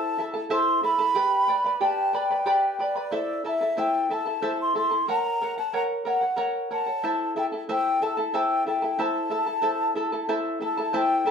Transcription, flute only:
0.00 0.24 A5 medium
0.53 0.83 C6 medium
0.84 1.79 B5 medium
1.84 2.18 A5 medium
2.17 2.82 G5 medium
2.82 3.43 D5 medium
3.47 3.81 E5 medium
3.79 4.15 G5 medium
4.14 4.61 A5 medium
4.61 4.76 C6 medium
4.77 5.08 C6 medium
5.10 5.55 A#5 medium
5.59 5.74 A5 medium
5.76 5.83 A#5 medium
6.08 6.42 F#5 medium
6.72 7.33 A5 medium
7.38 7.46 G5 medium
7.71 8.04 G5 medium
8.03 8.37 A5 medium
8.35 8.67 G5 medium
8.68 9.03 G5 medium
9.01 10.31 A5 medium
10.64 10.98 A5 medium
10.97 11.29 G5 loud

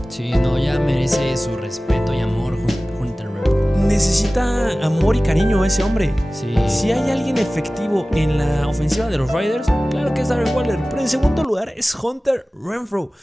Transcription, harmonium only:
0.00 0.32 E3 medium
0.00 0.32 A3 medium
0.35 3.43 F3 medium
0.35 3.42 A3 medium
3.47 5.00 E3 medium
3.47 6.55 G3 medium
3.47 6.55 G4 medium
5.00 6.55 B2 medium
5.00 6.55 D3 medium
5.00 6.55 D4 medium
6.57 9.65 D3 medium
6.57 9.65 F3 medium
6.57 11.45 A#3 medium
6.57 9.65 F4 medium
9.69 11.45 C3 medium
9.69 11.45 F#3 medium
9.69 11.45 D4 medium
9.69 11.45 A4 medium

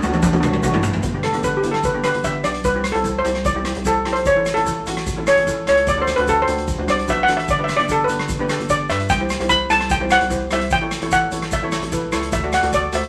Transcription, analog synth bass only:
0.04 0.30 D2 loud
0.33 0.60 D2 medium
0.63 0.99 A1 medium
1.03 1.30 G1 loud
1.34 1.60 G1 medium
1.64 1.90 G1 medium
1.94 2.12 G1 medium
2.14 2.45 G1 medium
2.44 2.66 B1 medium
2.64 2.91 C2 loud
2.95 3.21 C2 medium
3.25 3.52 C2 medium
3.56 3.73 C2 medium
3.76 4.08 C2 medium
4.06 4.27 B1 medium
4.26 4.53 A1 loud
4.56 4.83 A1 medium
4.87 5.13 A1 medium
5.18 5.35 A1 medium
5.37 5.69 A1 medium
5.68 5.89 C#2 medium
5.87 6.14 D2 loud
6.18 6.44 D2 medium
6.48 6.74 D2 medium
6.78 6.87 D2 medium
6.88 7.06 C2 medium
7.09 7.26 B1 medium
7.28 7.50 A1 medium
7.48 7.75 G1 loud
7.79 8.05 G1 medium
8.08 8.35 G1 medium
8.39 8.57 G1 medium
8.60 8.91 G1 medium
8.89 9.12 G2 medium
9.10 9.37 C2 loud
9.40 9.66 C2 medium
9.70 9.97 C2 medium
10.01 10.18 C2 medium
10.21 10.47 C2 medium
10.52 10.73 C2 medium
10.71 10.98 A1 loud
11.02 11.28 A1 medium
11.32 11.58 A1 loud
11.62 11.80 A1 medium
11.82 12.14 A1 medium
12.13 12.34 C#2 medium
12.32 12.59 D2 loud
12.63 12.89 D2 medium
12.93 13.09 D2 medium

